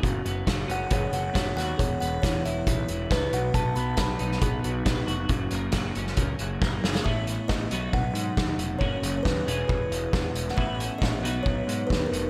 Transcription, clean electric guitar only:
\new Staff \with { instrumentName = "Clean electric guitar" } { \time 4/4 \key b \major \tempo 4 = 136 fis,8 b8 fis8 cis'8 b8 fis8 b8 fis'8 | e,8 b8 e8 e'8 b8 e8 b8 b,8 | b,8 b8 fis8 dis'8 b8 fis8 b8 fis'8 | fis8 ais8 fis8 cis'8 ais8 fis8 ais8 gis'8 |
<a, e b cis' e'>4. <b, fis b dis' fis'>2~ <b, fis b dis' fis'>8 | <fis, cis fis ais cis' fis'>4. <e, b, e gis b gis'>2~ <e, b, e gis b gis'>8 | <a, e b cis' e'>4. <b, fis b dis' fis'>2~ <b, fis b dis' fis'>8 | }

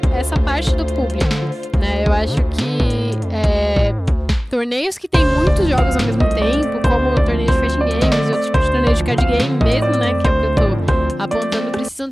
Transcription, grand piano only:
\new Staff \with { instrumentName = "Grand piano" } { \time 4/4 \key d \minor \tempo 4 = 141 r1 | r1 | r1 | c''8. d''16 r8 f''8 r8 ees''8 d''4 |
c''8. d''16 r8 c''8. d''8 ees''16 d''8 d''8 | c''8. d''16 r8 f''8 r8 ees''8 d''4 | c''8. d''16 r8 c''8 r8 d''4. | }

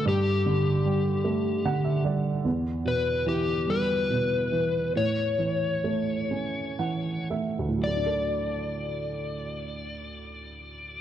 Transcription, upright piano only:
<<
  \new Staff \with { instrumentName = "Upright piano" } { \time 6/8 \key d \major \tempo 4. = 46 r2 fis''16 e''16 d''8 | r2. | r2 fis''8 e''8 | r2. | }
  \new Staff \with { instrumentName = "Upright piano" } { \clef bass \time 6/8 \key d \major g,8 d8 g8 a8 d8 g8 | e,8 b,8 e8 g8 b,8 e8 | a,8 e8 a8 cis'8 e8 a8 | <d, a, fis a d' a'>2. | }
>>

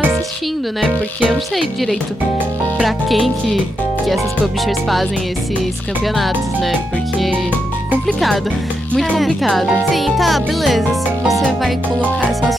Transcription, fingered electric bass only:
\new Staff \with { instrumentName = "Fingered electric bass" } { \clef bass \time 4/4 \key aes \lydian \tempo 4 = 152 ees,8 r4. ees,8 r8 ees,8 r8 | r4. ees,4. a,,4~ | a,,4. aes,,4 aes,,8 g,,4~ | g,,4. bes,,4. bes,,4~ |
bes,,4. ees,4 bes,,8 aes,,4~ | aes,,4. ees,4. g,4~ | g,4. c,4 dis,8 f,4~ | f,4. f,4. bes,,4 | }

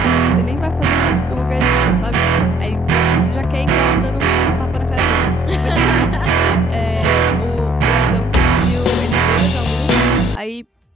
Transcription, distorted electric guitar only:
\new Staff \with { instrumentName = "Distorted electric guitar" } { \clef bass \time 4/4 \key e \mixolydian \tempo 4 = 116 <e, b, e>8 r4 <e, b, e>8 r4 <e, b, e>8 r8 | <e, b, e>8 r4 <e, b, e>8 r4 <e, b, e>8 r8 | <e, b, e>8 r4 <e, b, e>8 r4 <e, b, e>8 r8 | <e, b, e>8 r4 <e, b, e>8 r4 <e, b, e>8 r8 |
<e, b, e>8 r4 <e, b, e>8 r4 <e, b, e>8 r8 | }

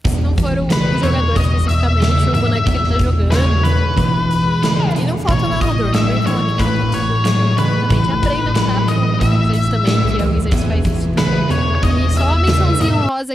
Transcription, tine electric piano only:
\new Staff \with { instrumentName = "Tine electric piano" } { \clef bass \time 4/4 \key e \major \tempo 4 = 92 e,8 e4 e,8 e,8 e,4 gis,8 | e,8 e,4. e2 | a,8 a,4 a,8 a,8 a,4 cis8 | a,8 a,4. a,4~ a,16 b,,16 cis,16 dis,16 |
e,8 e4 e,8 e,8 e,4 gis,8 | }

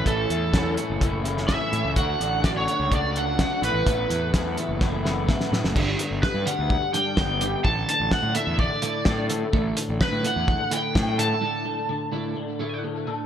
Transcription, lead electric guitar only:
\new Staff \with { instrumentName = "Lead electric guitar" } { \time 4/4 \key a \mixolydian \tempo 4 = 127 a'4. r4. e''4 | fis''4 d''16 cis''8. d''8 fis''4 b'8~ | b'4 r2. | r4 b'8 fis''4 g''4. |
a''8 a''8 fis''8 e''8 d''4. r8 | r4 b'8 fis''4 g''4 a''8~ | a''2. r4 | }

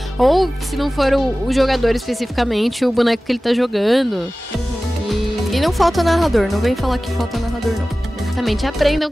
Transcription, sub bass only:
\new Staff \with { instrumentName = "Sub bass" } { \clef bass \time 4/4 \key e \minor \tempo 4 = 107 g,,2.~ g,,8 r8 | r1 | e,,8 e,8 e,,8 e,16 e,16 e,,8 e,8 e,,8 e,8 | e,,8 e,8 e,,8 e,16 e,16 e,,8 e,8 e,,8 g,,8 | }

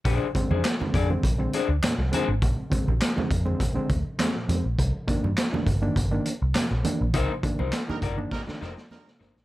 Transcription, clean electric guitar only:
\new Staff \with { instrumentName = "Clean electric guitar" } { \time 4/4 \key bes \mixolydian \tempo 4 = 102 <d' aes' c''>16 r8 <d' aes' c''>16 r8 <d' aes' d''>16 r8. <d' aes' c''>16 r8. <d' aes' c''>16 r16 | r1 | r1 | <ees' bes' c''>16 r8 <ees' bes' c''>16 r8 <ees' bes' d''>16 r8. <ees' bes' c''>16 r8. <ees' bes' c''>16 r16 | }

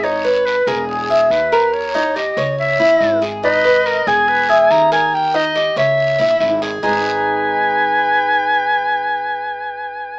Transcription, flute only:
\new Staff \with { instrumentName = "Flute" } { \time 4/4 \key cis \dorian \tempo 4 = 141 cis''4 b'8 ais'8 gis'4 b'4 | cis''4 dis''4 e''4. r8 | \key gis \minor b'4 ais'8 gis'8 b'8 gis'4. | r1 |
b'1~ | b'1 | }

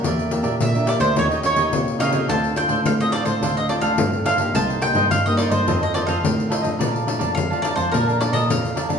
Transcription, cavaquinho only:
\new Staff \with { instrumentName = "Cavaquinho" } { \time 4/4 \key bes \major \tempo 4 = 107 <g' bes' d'' e''>8 <g' bes' d'' e''>16 <g' bes' d'' e''>16 r16 <bes' d'' e''>16 <g' bes' d'' e''>16 <bes' d'' e''>16 <ees' g' des'' ees''>16 <g' des'' ees''>16 <ees' g' des'' ees''>16 <ees' g' des'' ees''>16 r8 <ees' g' des'' ees''>16 <g' des'' ees''>16 | <d' a' c'' f''>8 <d' a' c'' f''>16 <d' a' c'' f''>16 r16 <a' c'' f''>16 <d' a' c'' f''>16 <a' c'' f''>16 <d' a' c'' f''>16 <a' c'' f''>16 <d' a' c'' f''>16 <d' a' c'' f''>16 r8 <d' a' c'' f''>16 <a' c'' f''>16 | <ees' bes' c'' ees''>8 <ees' bes' c'' ees''>16 <ees' bes' c'' ees''>16 r16 <bes' c'' ees''>16 <ees' bes' c'' ees''>16 <bes' c'' ees''>16 <f' a' c'' ees''>16 <a' c'' ees''>16 <f' a' c'' ees''>16 <f' a' c'' ees''>16 r8 <f' a' c'' ees''>16 <a' c'' ees''>16 | <bes' d'' f'' a''>8 <bes' d'' f'' a''>16 <bes' d'' f'' a''>16 r16 <d'' f'' a''>16 <bes' d'' f'' a''>16 <d'' f'' a''>16 <bes' d'' f'' a''>16 <d'' f'' a''>16 <bes' d'' f'' a''>16 <bes' d'' f'' a''>16 r8 <bes' d'' f'' a''>16 <d'' f'' a''>16 | }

